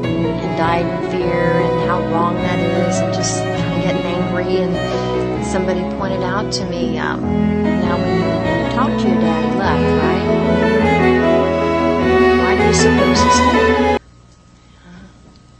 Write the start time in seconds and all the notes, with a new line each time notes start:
0.03 A#1 C#3 E4 C#5
0.24 E4 A#4
0.43 F#3 G#4
0.63 A#1 C#4 F#4
0.83 E4
1.02 F#3 F#4
1.12 G#4
1.20 B1 D#3 D#4 F#4 B4
1.41 E3 D#4
1.60 F#3
1.79 B1 G#3 D#4
1.99 D#4
2.19 F#3
2.37 A1 F#3 F#4 C#5
2.58 C#4
2.75 F#3 F#5
2.94 A1 C#3 E5
3.16 C#4 D#5
3.36 F#3
3.54 A#1 E3 C#4 G#4 C#5
3.73 E3 E4
3.93 F#3
4.13 A#1 D#4 F#4
4.34 E4
4.53 F#3 F#4
4.72 B1 F#3 D#4 F#4 D#5
4.93 F#3 B4
5.13 D#4 F#4 A4
5.34 C#2 G#3 C#4 E4 G#4
5.55 C#4
5.67 F#4
5.76 E4 G#4
5.97 B1 E3 B3 E4 B4
6.19 F#3
6.40 E4 F#4
6.60 B1 B3 D#4
6.82 F#3 G#3
7.02 F#3 D#4 F#4
7.23 E2 G#3 G#4
7.44 G#3
7.64 B3 D#4 E4 D#5
7.83 A1 F#3 C#4 C#5 E5
8.03 A3 F#4 F#5
8.22 C#4 E4 F#4
8.27 E5
8.42 B1 A3 D#4 D#5
8.62 A3 C#4 C#5
8.83 B3 B4
9.02 A3 B3 B4 F#5
9.23 D#4 D#5
9.42 A3 F#4
9.62 E2 G#3 B3 G#4 B4
9.83 G#3
10.02 E4 F#4 G#4 F#5
10.22 E2 A3 E4 A4 E5
10.42 C#4 B4 B5
10.62 E4 A4 A5
10.81 E2 G#3 G#4 B4 G#5
11.01 B3 F#4 F#5
11.22 C#4 E4 E5
11.41 B3 E4 C#5 E5
11.61 G#4
11.80 B3
12.00 D#2 B3 F#4 B4 F#5
12.19 B3 G#4
12.38 F#4 A4 B4
12.58 E2 G#4 B4 G#5
12.78 B3 A4 A5
12.98 E4 B4 C#5 C#6
13.15 D#2 B4 D#5 B5
13.36 B3
13.53 C#4 A4 A5
13.74 B3 G#4 B4 G#5
13.94 F#4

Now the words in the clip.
and, and died in fear and how wrong that is and just kind of getting angry. And somebody pointed out to me, um, now when you when you talked to your dad, he left, right? Mm-hmm. Why do you suppose he stayed?